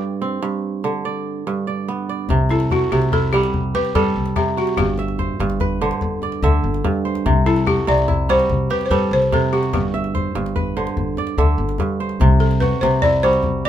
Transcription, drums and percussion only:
2.29 djembe bass medium
2.49 djembe slap soft
2.49 djembe tone medium
2.60 djembe slap medium
2.70 djembe bass medium
3.02 djembe slap soft
3.12 djembe slap soft
3.12 djembe tone medium
3.12 djembe bass medium
3.43 djembe slap medium
3.54 djembe slap soft
3.54 djembe bass medium
3.75 djembe slap soft
3.75 djembe tone medium
3.85 djembe slap soft
3.95 djembe bass medium
4.26 djembe slap medium
4.36 djembe tone medium
4.36 djembe bass medium
4.67 djembe slap soft
4.77 djembe bass medium
4.98 djembe slap soft
4.98 djembe tone medium
5.08 djembe slap soft
5.19 djembe bass medium
5.50 djembe slap soft
5.60 djembe slap soft
5.60 djembe tone medium
5.60 djembe bass medium
5.91 djembe slap soft
6.01 djembe slap soft
6.01 djembe bass medium
6.22 djembe slap soft
6.22 djembe tone medium
6.32 djembe slap soft
6.42 djembe bass medium
6.74 djembe slap soft
6.85 djembe tone medium
6.85 djembe bass medium
6.95 djembe slap soft
7.15 djembe slap soft
7.26 djembe bass medium
7.46 djembe slap soft
7.46 djembe tone medium
7.56 djembe slap soft
7.67 djembe bass medium
7.98 djembe slap soft
8.08 djembe slap soft
8.08 djembe tone medium
8.08 djembe bass medium
8.40 djembe slap soft
8.49 djembe slap soft
8.49 djembe bass medium
8.70 djembe slap soft
8.70 djembe tone medium
8.81 djembe slap soft
8.91 djembe bass medium
9.22 djembe slap soft
9.32 djembe tone medium
9.32 djembe bass medium
9.42 djembe slap soft
9.63 djembe slap soft
9.73 djembe bass medium
9.84 djembe slap soft
9.94 djembe tone medium
10.04 djembe slap soft
10.15 djembe slap soft
10.15 djembe bass medium
10.26 djembe slap soft
10.36 djembe slap soft
10.46 djembe slap soft
10.56 djembe tone medium
10.56 djembe bass medium
10.66 djembe slap soft
10.87 djembe slap soft
10.97 djembe slap soft
10.97 djembe bass medium
11.07 djembe slap soft
11.17 djembe tone medium
11.27 djembe slap soft
11.38 djembe bass medium
11.69 djembe slap soft
11.78 djembe slap soft
11.78 djembe tone medium
11.78 djembe bass medium
11.89 djembe slap soft
12.09 djembe slap soft
12.20 djembe bass medium
12.40 djembe slap soft
12.40 djembe tone medium
12.51 djembe slap soft
12.61 djembe bass medium
13.02 djembe slap soft
13.02 djembe tone medium
13.02 djembe bass medium
13.33 djembe slap soft
13.43 djembe slap soft
13.43 djembe bass medium

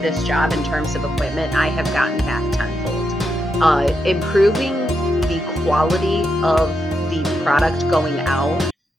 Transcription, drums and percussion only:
0.51 snare loud
0.51 ride medium
0.51 tambourine medium
1.18 kick loud
1.18 ride medium
1.85 snare loud
1.85 ride medium
1.85 tambourine medium
2.19 kick medium
2.53 kick medium
2.53 ride medium
3.20 snare loud
3.20 ride medium
3.20 tambourine medium
3.88 kick loud
3.88 ride medium
4.55 snare loud
4.55 ride medium
4.55 tambourine medium
5.23 kick medium
5.23 ride medium
5.90 snare loud
5.90 ride medium
5.90 tambourine medium
6.57 kick loud
6.57 ride medium
7.25 snare loud
7.25 ride medium
7.25 tambourine medium
7.59 kick medium
7.93 ride medium
8.60 snare loud
8.60 ride medium
8.60 tambourine medium

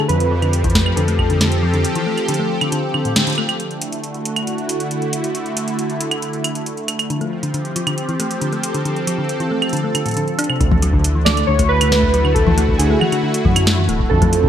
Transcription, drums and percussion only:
0.09 closed hi-hat medium
0.20 closed hi-hat soft
0.42 closed hi-hat soft
0.42 claves soft
0.53 closed hi-hat medium
0.64 kick loud
0.64 closed hi-hat soft
0.70 closed hi-hat soft
0.75 kick loud
0.75 snare loud
0.75 closed hi-hat soft
0.81 closed hi-hat soft
0.86 claves medium
0.97 closed hi-hat medium
1.08 closed hi-hat medium
1.19 kick loud
1.19 claves medium
1.30 closed hi-hat soft
1.41 snare loud
1.41 closed hi-hat medium
1.52 closed hi-hat medium
1.74 closed hi-hat soft
1.85 closed hi-hat medium
1.95 closed hi-hat medium
2.18 closed hi-hat soft
2.18 claves soft
2.28 closed hi-hat medium
2.34 closed hi-hat medium
2.61 closed hi-hat soft
2.61 claves medium
2.72 closed hi-hat medium
2.94 claves medium
3.05 closed hi-hat soft
3.16 snare loud
3.16 closed hi-hat medium
3.27 closed hi-hat medium
3.30 closed hi-hat soft
3.35 closed hi-hat soft
3.35 claves medium
3.49 closed hi-hat soft
3.49 claves medium
3.60 closed hi-hat soft
3.71 closed hi-hat soft
3.82 closed hi-hat medium
3.92 closed hi-hat medium
4.04 closed hi-hat medium
4.14 closed hi-hat soft
4.25 closed hi-hat medium
4.36 closed hi-hat soft
4.36 claves medium
4.47 closed hi-hat medium
4.58 closed hi-hat soft
4.69 closed hi-hat medium
4.80 closed hi-hat soft
4.91 closed hi-hat medium
5.02 closed hi-hat soft
5.13 closed hi-hat medium
5.24 closed hi-hat soft
5.35 closed hi-hat medium
5.46 closed hi-hat soft
5.57 closed hi-hat loud
5.68 closed hi-hat soft
5.79 closed hi-hat medium
5.90 closed hi-hat soft
6.01 closed hi-hat medium
6.11 closed hi-hat soft
6.11 claves medium
6.22 closed hi-hat medium
6.33 closed hi-hat soft
6.44 closed hi-hat medium
6.44 claves medium
6.55 closed hi-hat medium
6.66 closed hi-hat medium
6.77 closed hi-hat soft
6.88 closed hi-hat medium
6.88 claves medium
6.99 closed hi-hat medium
6.99 claves medium
7.10 closed hi-hat soft
7.21 closed hi-hat soft
7.43 closed hi-hat medium
7.54 closed hi-hat medium
7.65 closed hi-hat soft
7.76 closed hi-hat medium
7.87 closed hi-hat medium
7.87 claves medium
7.98 closed hi-hat medium
8.09 closed hi-hat soft
8.20 closed hi-hat medium
8.31 closed hi-hat medium
8.41 closed hi-hat medium
8.53 closed hi-hat soft
8.63 closed hi-hat loud
8.74 closed hi-hat soft
8.85 closed hi-hat soft
8.96 closed hi-hat soft
9.07 closed hi-hat medium
9.29 closed hi-hat medium
9.40 closed hi-hat soft
9.62 closed hi-hat soft
9.62 claves medium
9.69 closed hi-hat soft
9.73 closed hi-hat medium
9.77 closed hi-hat soft
9.95 closed hi-hat medium
9.95 claves medium
10.06 closed hi-hat soft
10.08 closed hi-hat soft
10.11 closed hi-hat soft
10.14 closed hi-hat soft
10.17 closed hi-hat medium
10.28 closed hi-hat soft
10.39 closed hi-hat medium
10.39 claves medium
10.44 closed hi-hat medium
10.50 claves medium
10.61 kick loud
10.61 closed hi-hat medium
10.71 kick loud
10.71 high tom medium
10.82 closed hi-hat medium
10.93 kick loud
11.04 closed hi-hat loud
11.26 snare loud
11.26 high tom medium
11.26 claves medium
11.37 closed hi-hat medium
11.37 claves soft
11.59 kick medium
11.59 closed hi-hat medium
11.81 closed hi-hat loud
11.81 claves medium
11.92 snare loud
12.03 kick loud
12.14 closed hi-hat medium
12.25 claves medium
12.36 kick loud
12.36 closed hi-hat medium
12.47 kick loud
12.47 high tom medium
12.58 closed hi-hat medium
12.69 kick loud
12.79 closed hi-hat loud
13.01 high tom medium
13.01 claves medium
13.12 closed hi-hat medium
13.12 claves soft
13.34 closed hi-hat medium
13.45 kick loud
13.45 high tom medium
13.56 closed hi-hat loud
13.56 claves medium
13.67 snare loud
13.89 closed hi-hat medium
14.00 kick medium
14.11 kick loud
14.22 kick loud
14.22 closed hi-hat medium
14.22 high tom medium
14.33 closed hi-hat medium
14.44 kick loud

